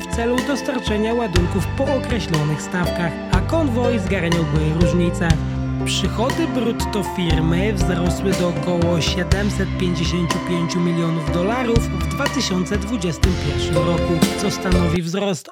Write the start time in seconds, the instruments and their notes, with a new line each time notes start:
Already playing: string section F3 E4 A5, felt piano F3 E4 A4 C5, steel-string acoustic guitar F3 C4 E4 A4
0.13 steel-string acoustic guitar E4, floor tom
0.37 steel-string acoustic guitar C4, felt piano C4, cross-stick
0.62 steel-string acoustic guitar A4
0.86 steel-string acoustic guitar E4, felt piano E4, floor tom
1.11 steel-string acoustic guitar A4
1.36 fingered electric bass G1, steel-string acoustic guitar G2, felt piano G3, string section A#3 G4, kick, floor tom
1.61 steel-string acoustic guitar D4
1.86 felt piano D4, steel-string acoustic guitar A4, nylon-string guitar D5
2.10 steel-string acoustic guitar D4, floor tom
2.34 steel-string acoustic guitar G3, felt piano A#4, cross-stick
2.60 steel-string acoustic guitar A4
2.84 steel-string acoustic guitar D4, felt piano D4, nylon-string guitar E5, floor tom
3.09 steel-string acoustic guitar A4
3.33 fingered electric bass G1, steel-string acoustic guitar G2, felt piano G3, kick, floor tom
3.58 steel-string acoustic guitar D4
3.82 steel-string acoustic guitar A4, felt piano A#4, nylon-string guitar D5
4.07 steel-string acoustic guitar D4, floor tom
4.31 fingered electric bass D2, steel-string acoustic guitar G3, felt piano D4, cross-stick
4.56 steel-string acoustic guitar A4, floor tom
4.81 fingered electric bass A#1, steel-string acoustic guitar D4, felt piano A#4, nylon-string guitar C5, kick, floor tom
5.06 steel-string acoustic guitar A4
5.29 fingered electric bass C2, steel-string acoustic guitar C3, string section C3 G3 F4, felt piano C3, kick, floor tom
5.55 steel-string acoustic guitar F4
5.80 felt piano G3, steel-string acoustic guitar G4
6.04 steel-string acoustic guitar F4, floor tom
6.29 steel-string acoustic guitar F3, felt piano C4, cross-stick
6.55 steel-string acoustic guitar G4
6.80 steel-string acoustic guitar F4, felt piano F4 A#5, floor tom
7.05 steel-string acoustic guitar G4, felt piano A5
7.29 fingered electric bass C2, steel-string acoustic guitar C3, felt piano C3 G5, string section E3 C4 D4, kick, floor tom
7.55 steel-string acoustic guitar D4
7.80 felt piano G3 F5, steel-string acoustic guitar G4, kick
8.05 steel-string acoustic guitar D4, felt piano E5, floor tom
8.31 steel-string acoustic guitar G3, felt piano C4 D5, snare
8.56 steel-string acoustic guitar G4, felt piano C5, high tom
8.81 steel-string acoustic guitar D4, felt piano E4 E5, mid tom
9.07 steel-string acoustic guitar G4, floor tom
9.31 fingered electric bass C2, steel-string acoustic guitar C3, felt piano C3, string section E4 D5 C6, kick, floor tom, crash
9.56 steel-string acoustic guitar C4
9.80 steel-string acoustic guitar D4
10.05 steel-string acoustic guitar C4, floor tom
10.29 felt piano C4 D4 E4, steel-string acoustic guitar G4, cross-stick
10.54 steel-string acoustic guitar C4
10.78 steel-string acoustic guitar D4
11.03 steel-string acoustic guitar G4
11.27 steel-string acoustic guitar C3, felt piano C4 D4 E4, string section D6, floor tom
11.52 steel-string acoustic guitar C4
11.76 fingered electric bass D2, steel-string acoustic guitar D4, kick
12.01 steel-string acoustic guitar C4, floor tom
12.25 steel-string acoustic guitar G4, cross-stick
12.50 steel-string acoustic guitar C4
12.74 steel-string acoustic guitar D4, floor tom
12.99 steel-string acoustic guitar G4
13.22 fingered electric bass F1, felt piano F3, steel-string acoustic guitar F3, string section A3 C4 A4, violin section F4 F5, kick, floor tom, crash
13.49 felt piano F4
13.73 felt piano C4, steel-string acoustic guitar E4, nylon-string guitar C5, tambourine
13.98 floor tom
14.22 felt piano A4, steel-string acoustic guitar A4, snare, tambourine
14.71 fingered electric bass F1, felt piano A4, nylon-string guitar D5, kick, tambourine